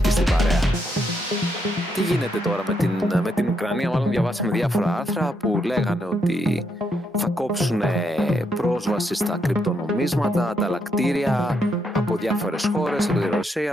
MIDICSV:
0, 0, Header, 1, 5, 480
1, 0, Start_track
1, 0, Key_signature, -4, "minor"
1, 0, Tempo, 458015
1, 768, Time_signature, 4, 2, 24, 8
1, 14076, End_track
2, 0, Start_track
2, 0, Title_t, "Synth arpeggio sound"
2, 0, Program_c, 0, 84
2, 49, Note_on_c, 0, 56, 104
2, 127, Note_off_c, 0, 56, 0
2, 176, Note_on_c, 0, 53, 73
2, 245, Note_off_c, 0, 53, 0
2, 415, Note_on_c, 0, 56, 106
2, 485, Note_off_c, 0, 56, 0
2, 528, Note_on_c, 0, 53, 79
2, 606, Note_off_c, 0, 53, 0
2, 768, Note_on_c, 0, 53, 83
2, 846, Note_off_c, 0, 53, 0
2, 1008, Note_on_c, 0, 56, 99
2, 1086, Note_off_c, 0, 56, 0
2, 1135, Note_on_c, 0, 53, 83
2, 1205, Note_off_c, 0, 53, 0
2, 1374, Note_on_c, 0, 56, 102
2, 1444, Note_off_c, 0, 56, 0
2, 1487, Note_on_c, 0, 53, 76
2, 1566, Note_off_c, 0, 53, 0
2, 1726, Note_on_c, 0, 56, 96
2, 1805, Note_off_c, 0, 56, 0
2, 1854, Note_on_c, 0, 53, 70
2, 1924, Note_off_c, 0, 53, 0
2, 2093, Note_on_c, 0, 56, 94
2, 2164, Note_off_c, 0, 56, 0
2, 2206, Note_on_c, 0, 53, 82
2, 2286, Note_off_c, 0, 53, 0
2, 2447, Note_on_c, 0, 56, 96
2, 2526, Note_off_c, 0, 56, 0
2, 2574, Note_on_c, 0, 53, 75
2, 2644, Note_off_c, 0, 53, 0
2, 2814, Note_on_c, 0, 56, 102
2, 2884, Note_off_c, 0, 56, 0
2, 2926, Note_on_c, 0, 53, 78
2, 3006, Note_off_c, 0, 53, 0
2, 3167, Note_on_c, 0, 56, 101
2, 3246, Note_off_c, 0, 56, 0
2, 3294, Note_on_c, 0, 53, 79
2, 3364, Note_off_c, 0, 53, 0
2, 3534, Note_on_c, 0, 56, 99
2, 3604, Note_off_c, 0, 56, 0
2, 3647, Note_on_c, 0, 53, 77
2, 3726, Note_off_c, 0, 53, 0
2, 3886, Note_on_c, 0, 56, 107
2, 3966, Note_off_c, 0, 56, 0
2, 4013, Note_on_c, 0, 53, 73
2, 4084, Note_off_c, 0, 53, 0
2, 4254, Note_on_c, 0, 56, 100
2, 4324, Note_off_c, 0, 56, 0
2, 4367, Note_on_c, 0, 53, 79
2, 4446, Note_off_c, 0, 53, 0
2, 4607, Note_on_c, 0, 56, 105
2, 4686, Note_off_c, 0, 56, 0
2, 4734, Note_on_c, 0, 53, 69
2, 4804, Note_off_c, 0, 53, 0
2, 4974, Note_on_c, 0, 56, 108
2, 5044, Note_off_c, 0, 56, 0
2, 5086, Note_on_c, 0, 53, 83
2, 5166, Note_off_c, 0, 53, 0
2, 5327, Note_on_c, 0, 56, 102
2, 5406, Note_off_c, 0, 56, 0
2, 5455, Note_on_c, 0, 53, 73
2, 5525, Note_off_c, 0, 53, 0
2, 5693, Note_on_c, 0, 56, 94
2, 5764, Note_off_c, 0, 56, 0
2, 5807, Note_on_c, 0, 53, 74
2, 5886, Note_off_c, 0, 53, 0
2, 6046, Note_on_c, 0, 56, 100
2, 6126, Note_off_c, 0, 56, 0
2, 6173, Note_on_c, 0, 53, 77
2, 6244, Note_off_c, 0, 53, 0
2, 6413, Note_on_c, 0, 56, 97
2, 6484, Note_off_c, 0, 56, 0
2, 6527, Note_on_c, 0, 53, 88
2, 6606, Note_off_c, 0, 53, 0
2, 6767, Note_on_c, 0, 56, 104
2, 6846, Note_off_c, 0, 56, 0
2, 6894, Note_on_c, 0, 53, 77
2, 6964, Note_off_c, 0, 53, 0
2, 7134, Note_on_c, 0, 56, 105
2, 7204, Note_off_c, 0, 56, 0
2, 7247, Note_on_c, 0, 53, 71
2, 7326, Note_off_c, 0, 53, 0
2, 7487, Note_on_c, 0, 56, 94
2, 7566, Note_off_c, 0, 56, 0
2, 7614, Note_on_c, 0, 53, 69
2, 7684, Note_off_c, 0, 53, 0
2, 7854, Note_on_c, 0, 56, 98
2, 7924, Note_off_c, 0, 56, 0
2, 7967, Note_on_c, 0, 53, 82
2, 8046, Note_off_c, 0, 53, 0
2, 8208, Note_on_c, 0, 56, 96
2, 8286, Note_off_c, 0, 56, 0
2, 8335, Note_on_c, 0, 53, 75
2, 8405, Note_off_c, 0, 53, 0
2, 8573, Note_on_c, 0, 56, 97
2, 8644, Note_off_c, 0, 56, 0
2, 8687, Note_on_c, 0, 53, 79
2, 8766, Note_off_c, 0, 53, 0
2, 8926, Note_on_c, 0, 56, 99
2, 9006, Note_off_c, 0, 56, 0
2, 9053, Note_on_c, 0, 53, 80
2, 9124, Note_off_c, 0, 53, 0
2, 9294, Note_on_c, 0, 56, 98
2, 9364, Note_off_c, 0, 56, 0
2, 9406, Note_on_c, 0, 53, 79
2, 9486, Note_off_c, 0, 53, 0
2, 9648, Note_on_c, 0, 56, 101
2, 9726, Note_off_c, 0, 56, 0
2, 9774, Note_on_c, 0, 53, 76
2, 9844, Note_off_c, 0, 53, 0
2, 10014, Note_on_c, 0, 56, 104
2, 10084, Note_off_c, 0, 56, 0
2, 10127, Note_on_c, 0, 53, 76
2, 10206, Note_off_c, 0, 53, 0
2, 10366, Note_on_c, 0, 56, 107
2, 10446, Note_off_c, 0, 56, 0
2, 10493, Note_on_c, 0, 53, 71
2, 10564, Note_off_c, 0, 53, 0
2, 10734, Note_on_c, 0, 56, 107
2, 10804, Note_off_c, 0, 56, 0
2, 10847, Note_on_c, 0, 53, 80
2, 10926, Note_off_c, 0, 53, 0
2, 11086, Note_on_c, 0, 56, 95
2, 11166, Note_off_c, 0, 56, 0
2, 11213, Note_on_c, 0, 53, 72
2, 11284, Note_off_c, 0, 53, 0
2, 11454, Note_on_c, 0, 56, 94
2, 11524, Note_off_c, 0, 56, 0
2, 11567, Note_on_c, 0, 53, 78
2, 11646, Note_off_c, 0, 53, 0
2, 11806, Note_on_c, 0, 56, 102
2, 11885, Note_off_c, 0, 56, 0
2, 11934, Note_on_c, 0, 53, 75
2, 12004, Note_off_c, 0, 53, 0
2, 12173, Note_on_c, 0, 56, 103
2, 12244, Note_off_c, 0, 56, 0
2, 12288, Note_on_c, 0, 53, 80
2, 12366, Note_off_c, 0, 53, 0
2, 12527, Note_on_c, 0, 56, 107
2, 12606, Note_off_c, 0, 56, 0
2, 12653, Note_on_c, 0, 53, 84
2, 12724, Note_off_c, 0, 53, 0
2, 12893, Note_on_c, 0, 56, 110
2, 12964, Note_off_c, 0, 56, 0
2, 13006, Note_on_c, 0, 53, 74
2, 13086, Note_off_c, 0, 53, 0
2, 13246, Note_on_c, 0, 56, 97
2, 13325, Note_off_c, 0, 56, 0
2, 13374, Note_on_c, 0, 53, 72
2, 13444, Note_off_c, 0, 53, 0
2, 13613, Note_on_c, 0, 56, 102
2, 13684, Note_off_c, 0, 56, 0
2, 13727, Note_on_c, 0, 53, 87
2, 13806, Note_off_c, 0, 53, 0
2, 13967, Note_on_c, 0, 56, 101
2, 14046, Note_off_c, 0, 56, 0
2, 14076, End_track
3, 0, Start_track
3, 0, Title_t, "Detuned saw bass"
3, 0, Program_c, 1, 39
3, 47, Note_on_c, 1, 29, 93
3, 150, Note_off_c, 1, 29, 0
3, 175, Note_on_c, 1, 29, 80
3, 267, Note_off_c, 1, 29, 0
3, 528, Note_on_c, 1, 29, 99
3, 631, Note_off_c, 1, 29, 0
3, 655, Note_on_c, 1, 29, 81
3, 746, Note_off_c, 1, 29, 0
3, 14076, End_track
4, 0, Start_track
4, 0, Title_t, "Downlifter"
4, 0, Program_c, 2, 103
4, 767, Note_on_c, 2, 60, 71
4, 4608, Note_off_c, 2, 60, 0
4, 14076, End_track
5, 0, Start_track
5, 0, Title_t, "Drums"
5, 47, Note_on_c, 9, 38, 66
5, 47, Note_on_c, 9, 46, 106
5, 47, Note_on_c, 9, 47, 85
5, 49, Note_on_c, 9, 82, 70
5, 152, Note_off_c, 9, 38, 0
5, 152, Note_off_c, 9, 46, 0
5, 152, Note_off_c, 9, 47, 0
5, 154, Note_off_c, 9, 82, 0
5, 175, Note_on_c, 9, 38, 56
5, 175, Note_on_c, 9, 42, 64
5, 279, Note_off_c, 9, 38, 0
5, 279, Note_off_c, 9, 42, 0
5, 287, Note_on_c, 9, 38, 77
5, 287, Note_on_c, 9, 39, 127
5, 287, Note_on_c, 9, 42, 69
5, 288, Note_off_c, 9, 38, 0
5, 288, Note_on_c, 9, 36, 107
5, 288, Note_on_c, 9, 38, 98
5, 288, Note_on_c, 9, 82, 80
5, 392, Note_off_c, 9, 39, 0
5, 392, Note_off_c, 9, 42, 0
5, 393, Note_off_c, 9, 36, 0
5, 393, Note_off_c, 9, 38, 0
5, 393, Note_off_c, 9, 82, 0
5, 415, Note_on_c, 9, 38, 111
5, 415, Note_on_c, 9, 42, 69
5, 415, Note_on_c, 9, 82, 82
5, 519, Note_off_c, 9, 42, 0
5, 520, Note_off_c, 9, 38, 0
5, 520, Note_off_c, 9, 82, 0
5, 528, Note_on_c, 9, 38, 102
5, 528, Note_on_c, 9, 46, 99
5, 528, Note_on_c, 9, 47, 80
5, 528, Note_on_c, 9, 82, 76
5, 632, Note_off_c, 9, 46, 0
5, 632, Note_off_c, 9, 47, 0
5, 633, Note_off_c, 9, 38, 0
5, 633, Note_off_c, 9, 82, 0
5, 654, Note_on_c, 9, 38, 88
5, 654, Note_on_c, 9, 42, 65
5, 654, Note_on_c, 9, 47, 90
5, 759, Note_off_c, 9, 38, 0
5, 759, Note_off_c, 9, 42, 0
5, 759, Note_off_c, 9, 47, 0
5, 895, Note_on_c, 9, 38, 54
5, 1000, Note_off_c, 9, 38, 0
5, 1007, Note_on_c, 9, 47, 77
5, 1112, Note_off_c, 9, 47, 0
5, 1135, Note_on_c, 9, 42, 44
5, 1240, Note_off_c, 9, 42, 0
5, 1615, Note_on_c, 9, 38, 40
5, 1719, Note_off_c, 9, 38, 0
5, 1967, Note_on_c, 9, 38, 36
5, 2072, Note_off_c, 9, 38, 0
5, 2207, Note_on_c, 9, 47, 85
5, 2312, Note_off_c, 9, 47, 0
5, 2687, Note_on_c, 9, 82, 88
5, 2792, Note_off_c, 9, 82, 0
5, 2927, Note_on_c, 9, 47, 78
5, 2927, Note_on_c, 9, 82, 65
5, 3032, Note_off_c, 9, 47, 0
5, 3032, Note_off_c, 9, 82, 0
5, 3167, Note_on_c, 9, 82, 88
5, 3272, Note_off_c, 9, 82, 0
5, 3407, Note_on_c, 9, 46, 78
5, 3512, Note_off_c, 9, 46, 0
5, 3534, Note_on_c, 9, 42, 44
5, 3639, Note_off_c, 9, 42, 0
5, 3647, Note_on_c, 9, 82, 82
5, 3752, Note_off_c, 9, 82, 0
5, 3888, Note_on_c, 9, 82, 66
5, 3992, Note_off_c, 9, 82, 0
5, 4127, Note_on_c, 9, 47, 91
5, 4128, Note_on_c, 9, 82, 80
5, 4232, Note_off_c, 9, 47, 0
5, 4232, Note_off_c, 9, 82, 0
5, 4367, Note_on_c, 9, 47, 82
5, 4368, Note_on_c, 9, 38, 55
5, 4368, Note_on_c, 9, 82, 62
5, 4472, Note_off_c, 9, 38, 0
5, 4472, Note_off_c, 9, 47, 0
5, 4472, Note_off_c, 9, 82, 0
5, 4607, Note_on_c, 9, 82, 87
5, 4712, Note_off_c, 9, 82, 0
5, 4735, Note_on_c, 9, 38, 55
5, 4839, Note_off_c, 9, 38, 0
5, 4848, Note_on_c, 9, 47, 79
5, 4848, Note_on_c, 9, 82, 65
5, 4952, Note_off_c, 9, 47, 0
5, 4953, Note_off_c, 9, 82, 0
5, 4975, Note_on_c, 9, 42, 44
5, 5080, Note_off_c, 9, 42, 0
5, 5088, Note_on_c, 9, 82, 83
5, 5192, Note_off_c, 9, 82, 0
5, 5327, Note_on_c, 9, 82, 66
5, 5432, Note_off_c, 9, 82, 0
5, 5455, Note_on_c, 9, 38, 39
5, 5560, Note_off_c, 9, 38, 0
5, 5567, Note_on_c, 9, 82, 79
5, 5672, Note_off_c, 9, 82, 0
5, 5808, Note_on_c, 9, 38, 37
5, 5808, Note_on_c, 9, 82, 64
5, 5913, Note_off_c, 9, 38, 0
5, 5913, Note_off_c, 9, 82, 0
5, 6047, Note_on_c, 9, 82, 84
5, 6048, Note_on_c, 9, 47, 89
5, 6152, Note_off_c, 9, 82, 0
5, 6153, Note_off_c, 9, 47, 0
5, 6287, Note_on_c, 9, 82, 65
5, 6392, Note_off_c, 9, 82, 0
5, 6527, Note_on_c, 9, 82, 84
5, 6632, Note_off_c, 9, 82, 0
5, 6767, Note_on_c, 9, 47, 82
5, 6767, Note_on_c, 9, 82, 69
5, 6872, Note_off_c, 9, 47, 0
5, 6872, Note_off_c, 9, 82, 0
5, 7007, Note_on_c, 9, 82, 85
5, 7112, Note_off_c, 9, 82, 0
5, 7247, Note_on_c, 9, 46, 81
5, 7352, Note_off_c, 9, 46, 0
5, 7375, Note_on_c, 9, 42, 44
5, 7479, Note_off_c, 9, 42, 0
5, 7488, Note_on_c, 9, 82, 82
5, 7592, Note_off_c, 9, 82, 0
5, 7727, Note_on_c, 9, 82, 66
5, 7832, Note_off_c, 9, 82, 0
5, 7968, Note_on_c, 9, 47, 92
5, 7968, Note_on_c, 9, 82, 82
5, 8072, Note_off_c, 9, 82, 0
5, 8073, Note_off_c, 9, 47, 0
5, 8207, Note_on_c, 9, 47, 89
5, 8208, Note_on_c, 9, 38, 103
5, 8312, Note_off_c, 9, 47, 0
5, 8313, Note_off_c, 9, 38, 0
5, 8448, Note_on_c, 9, 82, 91
5, 8553, Note_off_c, 9, 82, 0
5, 8575, Note_on_c, 9, 38, 55
5, 8680, Note_off_c, 9, 38, 0
5, 8688, Note_on_c, 9, 47, 89
5, 8688, Note_on_c, 9, 82, 66
5, 8793, Note_off_c, 9, 47, 0
5, 8793, Note_off_c, 9, 82, 0
5, 8815, Note_on_c, 9, 42, 44
5, 8920, Note_off_c, 9, 42, 0
5, 8928, Note_on_c, 9, 82, 83
5, 9033, Note_off_c, 9, 82, 0
5, 9169, Note_on_c, 9, 82, 65
5, 9274, Note_off_c, 9, 82, 0
5, 9295, Note_on_c, 9, 38, 40
5, 9400, Note_off_c, 9, 38, 0
5, 9408, Note_on_c, 9, 82, 83
5, 9513, Note_off_c, 9, 82, 0
5, 9648, Note_on_c, 9, 38, 38
5, 9648, Note_on_c, 9, 82, 62
5, 9753, Note_off_c, 9, 38, 0
5, 9753, Note_off_c, 9, 82, 0
5, 9888, Note_on_c, 9, 47, 97
5, 9888, Note_on_c, 9, 82, 83
5, 9992, Note_off_c, 9, 47, 0
5, 9993, Note_off_c, 9, 82, 0
5, 10128, Note_on_c, 9, 82, 67
5, 10233, Note_off_c, 9, 82, 0
5, 10368, Note_on_c, 9, 82, 87
5, 10472, Note_off_c, 9, 82, 0
5, 10608, Note_on_c, 9, 47, 84
5, 10608, Note_on_c, 9, 82, 63
5, 10713, Note_off_c, 9, 47, 0
5, 10713, Note_off_c, 9, 82, 0
5, 10848, Note_on_c, 9, 82, 86
5, 10953, Note_off_c, 9, 82, 0
5, 11089, Note_on_c, 9, 46, 79
5, 11193, Note_off_c, 9, 46, 0
5, 11215, Note_on_c, 9, 42, 43
5, 11320, Note_off_c, 9, 42, 0
5, 11328, Note_on_c, 9, 82, 85
5, 11433, Note_off_c, 9, 82, 0
5, 11569, Note_on_c, 9, 82, 63
5, 11673, Note_off_c, 9, 82, 0
5, 11808, Note_on_c, 9, 47, 91
5, 11808, Note_on_c, 9, 82, 85
5, 11913, Note_off_c, 9, 47, 0
5, 11913, Note_off_c, 9, 82, 0
5, 12048, Note_on_c, 9, 47, 81
5, 12049, Note_on_c, 9, 38, 55
5, 12049, Note_on_c, 9, 82, 68
5, 12153, Note_off_c, 9, 47, 0
5, 12154, Note_off_c, 9, 38, 0
5, 12154, Note_off_c, 9, 82, 0
5, 12288, Note_on_c, 9, 82, 94
5, 12393, Note_off_c, 9, 82, 0
5, 12415, Note_on_c, 9, 38, 56
5, 12520, Note_off_c, 9, 38, 0
5, 12528, Note_on_c, 9, 47, 79
5, 12529, Note_on_c, 9, 82, 68
5, 12633, Note_off_c, 9, 47, 0
5, 12633, Note_off_c, 9, 82, 0
5, 12655, Note_on_c, 9, 42, 45
5, 12760, Note_off_c, 9, 42, 0
5, 12768, Note_on_c, 9, 82, 89
5, 12873, Note_off_c, 9, 82, 0
5, 13008, Note_on_c, 9, 82, 67
5, 13113, Note_off_c, 9, 82, 0
5, 13135, Note_on_c, 9, 38, 42
5, 13240, Note_off_c, 9, 38, 0
5, 13248, Note_on_c, 9, 82, 87
5, 13352, Note_off_c, 9, 82, 0
5, 13488, Note_on_c, 9, 38, 102
5, 13488, Note_on_c, 9, 82, 76
5, 13592, Note_off_c, 9, 38, 0
5, 13592, Note_off_c, 9, 82, 0
5, 13614, Note_on_c, 9, 38, 101
5, 13614, Note_on_c, 9, 82, 80
5, 13719, Note_off_c, 9, 38, 0
5, 13719, Note_off_c, 9, 82, 0
5, 13728, Note_on_c, 9, 38, 99
5, 13728, Note_on_c, 9, 47, 87
5, 13728, Note_on_c, 9, 82, 78
5, 13832, Note_off_c, 9, 38, 0
5, 13832, Note_off_c, 9, 82, 0
5, 13833, Note_off_c, 9, 47, 0
5, 13854, Note_on_c, 9, 38, 105
5, 13854, Note_on_c, 9, 82, 79
5, 13959, Note_off_c, 9, 38, 0
5, 13959, Note_off_c, 9, 82, 0
5, 13968, Note_on_c, 9, 38, 103
5, 13968, Note_on_c, 9, 82, 74
5, 14073, Note_off_c, 9, 38, 0
5, 14073, Note_off_c, 9, 82, 0
5, 14076, End_track
0, 0, End_of_file